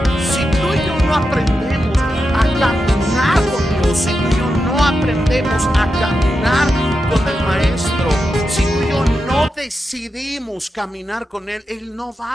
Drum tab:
SD |----o-----------|------------o---|----o-----------|------------o---|
T2 |------o---ooo---|------o----oo---|------o---ooo---|------o----oo---|
FT |o-oo-oo-o-o---oo|o-oo--o-o-o---oo|o-oo-oo-o-o---oo|o-oo--o-o-o---oo|
BD |o---o---o---o---|o---o---o---o---|o---o---o---o---|o---o---o---o---|

SD |----o-----------|
T2 |------o---ooo---|
FT |o-oo-oo-o-o---oo|
BD |o---o---o---o---|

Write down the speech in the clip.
Si tú y yo no aprendemos a caminar con Dios, si tú y yo no aprendemos a caminar con el Maestro, si tú y yo no decidimos caminar con Él, Él no va